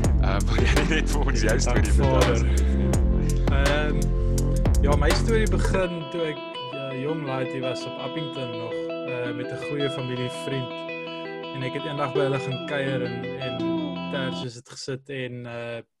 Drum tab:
HH |x---x---x---x---|x---x---x---x---|x---x---x---x---|x-x-x-x-x-x-x-x-|
SD |--------o-------|--------o-------|--------o-------|--------o-----rr|
BD |o-----o---------|---o--o---------|o-----o---------|---o--o---------|

HH |----------------|----------------|----------------|----------------|
SD |----------------|----------------|----------------|----------------|
BD |----------------|----------------|----------------|----------------|

HH |----------------|----------------|
SD |----------------|----------------|
BD |----------------|----------------|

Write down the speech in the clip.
Ehm uh, wil jy net vir ons jou storie vertel asseblief nie? Ehm um, Ja, my storie begin toe ek uh, jong laaitie was op Appington nog uh, met 'n goeie familievriend. En ek het eendag by hulle gaan kuier en en tersies het gesit en uh,